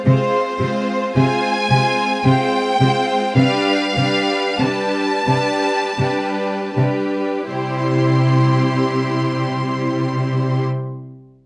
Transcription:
0.04 C3 G#3 C4 F4 C5
0.58 C3 G#3 C4 F4 C5
1.15 C3 G#3 C4 F4 C5 G#5
1.70 C3 G#3 C4 F4 C5
2.24 C3 G#3 C4 F4 C5 G5
2.79 C3 G#3 C4 F4 C5
3.36 C3 G3 D4 G4 B4 F5
3.96 C3 G3 D4 G4 B4
4.59 C3 G3 D4 G4 B4 A5
5.26 C3 G3 D4 G4 B4
5.97 C3 G3 D4 G4 B4
6.75 C3 G3 D4 G4 B4
7.48 C3 G3 E4 C6
7.52 G4 C5

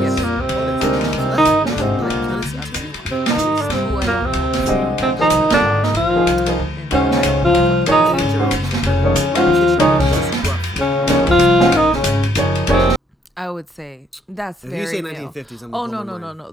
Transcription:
Already playing: G2 C3 G3 C4 F4 A#4 D5
0.17 F2 A#2, ride
0.24 A#3
0.37 C3 C4, kick
0.49 D#2, ride
0.80 D2 G#3 D4 D#4 G4 A#4, hi-hat pedal, ride
0.92 snare
1.01 snare, ride
1.13 C2 C3, ride
1.18 C4
1.37 D#3 D#4
1.45 G1, hi-hat pedal, ride
1.61 C#3
1.65 D3 C#4, snare
1.70 D4
1.77 G#1 C3 D3 G#3 G4 C5 D#5, ride
1.82 C4
1.98 A#2, muted upright bass stroke
2.02 A#3
2.10 C2, ride
2.42 D2, ride
2.62 ride
2.74 D#2, hi-hat pedal, ride
2.94 muted upright bass stroke, ride
3.05 F2 C3, ride
3.11 C4
3.26 D#3, snare, ride
3.30 D#4
3.37 G#2, hi-hat pedal
3.57 D3 D4, ride
3.69 G2 C3 C4, snare, ride
3.90 muted upright bass stroke, kick
4.02 F2 A#2, snare, ride
4.07 A#3
4.22 C3 C4, kick
4.33 D2, ride
4.53 snare, ride
4.66 C2 D3 G#3 G4 C5 D#5, hi-hat pedal
4.98 A#1 C3 C4, ride
5.19 D#3 F3 A#3 D#4 G#4 C5
5.30 C2, hi-hat pedal, ride
5.41 A#1
5.50 F1 D3 G3 C4 D4 F4 A#4 D5, snare, ride
5.62 G#1
5.83 D#3 D#4, snare
5.94 A#1 F3 F4, ride
6.15 F3 A#3 D#4 G#4 C5
6.26 C2, hi-hat pedal, ride
6.46 F3 A#3 D#4 G#4 C5, ride
6.59 D2
6.91 D#2 C#3 D#3 G#3 C#4 F#4 C5, ride
7.11 snare
7.23 C#2, hi-hat pedal, ride
7.43 F3 F4, kick
7.55 C2, ride
7.86 A#1 D#3 F3 A#3 D#4 G#4 C#5, ride
7.91 D#4
8.08 C#3
8.13 C#4
8.18 G#1, ride
8.38 D#3 G#3 C#4 F#4 C5
8.51 F#1, hi-hat pedal, ride
8.63 snare
8.71 snare, ride
8.83 F1 C#3 C#4, ride
9.04 F3 A#3 D#4 G#4 C#5
9.14 F2, hi-hat pedal, ride
9.34 D#3 F3 G#3 C#4 F4 F#4 C5, ride
9.46 D#2
9.77 C#2 D#3 F3 A#3 D#4 G#4 C#5, ride
9.98 C#3 C#4, kick, crash
10.11 F#2 F3 A#3 D#4 G#4 C#5, hi-hat pedal
10.32 snare, ride
10.43 F2, hi-hat pedal, ride
10.64 ride
10.76 D#2 C#3, ride
10.81 C#4
11.07 C#2 F3 A#3 D#4 G#4 C#5, snare, hi-hat pedal, ride
11.18 A#1
11.27 F#1 F3, kick, ride
11.31 F4
11.39 C2, ride
11.60 G#3 C#4 F#4 C5 F5, snare
11.72 A#1 D#3, ride
11.76 D#4
11.93 C#3 C#4, snare
12.03 G#1, hi-hat pedal, ride
12.23 ride
12.35 F#1 F3 A#3 D#4 G#4 C#5, hi-hat pedal, ride
12.55 ride
12.67 F1 F3 A#3 D#4 G#4 C#5, ride
12.72 C3 C4
12.78 snare
12.89 snare

